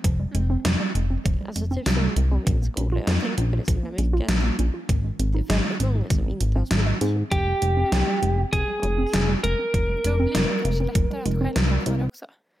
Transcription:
<<
  \new Staff \with { instrumentName = "Lead electric guitar" } { \time 4/4 \key f \minor \tempo 4 = 99 r1 | r1 | r1 | g'2 aes'4. bes'8~ |
bes'1 | }
  \new Staff \with { instrumentName = "Synth arpeggio sound" } { \clef bass \time 4/4 \key f \minor f16 g16 aes16 c'16 f16 g16 aes16 c'16 f16 g16 aes16 c'16 f16 g16 aes16 c'16 | f16 bes16 des'16 f'16 f16 bes16 des'16 f'16 f16 bes16 des'16 f'16 f16 bes16 des'16 f'16 | ees16 aes16 c'16 ees'16 ees16 aes16 c'16 ees'16 ees16 aes16 c'16 c'16 ees16 ees''16 c'16 aes'16 | f16 g16 aes16 c'16 f16 g16 aes16 c'16 f16 g16 aes16 c'16 f16 g16 aes16 c'16 |
f16 g16 aes16 c'16 f16 g16 aes16 c'16 f16 g16 aes16 c'16 f16 g16 aes16 c'16 | }
  \new Staff \with { instrumentName = "Analog synth bass" } { \clef bass \time 4/4 \key f \minor f,,8 f,,8 f,,8 f,,8 f,,8 f,,8 c,8 c,8 | bes,,8 bes,,8 f,8 bes,,8 bes,,8 bes,,8 bes,,8 bes,,8 | aes,,8 aes,,8 aes,,8 aes,,8 aes,,8 aes,,8 aes,,8 aes,8 | f,,8 f,,8 c,8 f,,8 f,,8 f,,8 f,,8 f,,8 |
f,,8 f,,8 f,,8 f,,8 f,,8 f,,8 c,8 c,8 | }
  \new DrumStaff \with { instrumentName = "Drums" } \drummode { \time 4/4 <hh bd>8 hh8 <hh sn>8 hh8 <hh bd>8 hh8 <hh sn>8 hh8 | <hh bd>8 hh8 <hh sn>8 hh8 <hh bd>8 hh8 <hh sn>8 hh8 | <hh bd>8 hh8 <hh sn>8 hh8 <hh bd>8 hh8 <hh sn>8 hh8 | <hh bd>8 hh8 <hh sn>8 hh8 <hh bd>8 hh8 <hh sn>8 hh8 |
<hh bd>8 hh8 <hh sn>8 hh8 <hh bd>8 hh8 <hh sn>8 hh8 | }
>>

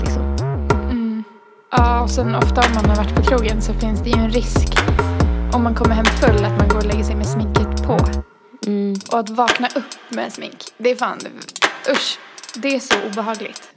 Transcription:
<<
  \new Staff \with { instrumentName = "808-style bass" } { \clef bass \time 4/4 \key bes \dorian \tempo 4 = 140 des,8. des16. des,16. des,8 r2 | c,4 c8 c,4 c,8 ees,16 bes,,8. | f,,4 f,16 f,,16 f,,4 f,,8 aes,16 f,,16 f,8 | bes,,8. f,16. bes,,16. bes,,4 bes,8. bes,,8. |
des,8. des16. des,16. des,8. f16 des,8 r4 | r1 | r1 | r1 | }
  \new DrumStaff \with { instrumentName = "Drums" } \drummode { \time 4/4 hh8. hh16 r8 <hh bd ss>8 r4 r4 | <hh bd>8. hh16 r8 <hh bd ss>8 <hc hh>32 hh32 hh32 hh32 bd16 hh16 r16 bd16 <hh ss>16 hh16 | hh8. hh16 r8 <hh bd ss>8 hh8 <hh bd>16 hh16 hc16 bd16 <hho ss>8 | <hh bd>8. hh16 r8 <hh bd ss>8 <hc hh>32 hh32 hh32 hh32 bd16 hh16 r16 bd16 <hh ss>16 hh16 |
hh8. hh16 r8 <hh bd ss>8 \tuplet 3/2 { hh16 r16 r16 <hh bd>16 hh16 hh16 } r4 | hh8. hh32 hh32 hh32 hh16. hh8 <hc hh>8 hh8 hh8 hh8 | hh8. hh16 r8 hh8 \tuplet 3/2 { hh16 r16 r16 hh16 hh16 hh16 } hc8 hh16 hc16 | hh8. hh32 hh32 hh32 hh16. hh8 <hc hh>8 hh8 hh8 hh8 | }
>>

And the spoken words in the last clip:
liksom. Ja, och sen ofta om man har varit på krogen så finns det ju en risk om man kommer hem full att man går och lägger sig med sminket på. Mm, Och att vakna upp med smink, det är fan, usch, det är så obehagligt.